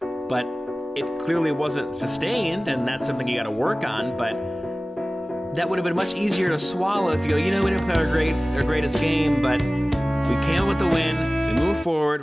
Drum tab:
CC |------------|------------|------------|------------|
HH |------------|------------|------------|------------|
SD |------------|------------|------------|o-o---------|
T1 |------------|------------|------------|---o--------|
T2 |------------|------------|------------|-------oo---|
FT |------------|------------|------------|----------oo|
BD |------------|------------|------------|------------|

CC |x-----------|------------|
HH |--x-x-x-x-x-|x-x-x-x-x-x-|
SD |------o-----|------o-----|
T1 |------------|------------|
T2 |------------|------------|
FT |------------|------------|
BD |o---o-----o-|o---o-----o-|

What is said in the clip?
but it clearly wasn't sustained, and that's something you got to work on. But that would have been much easier to swallow if you go, you know, we didn't play our great our greatest game, but we came up with the win. We move forward.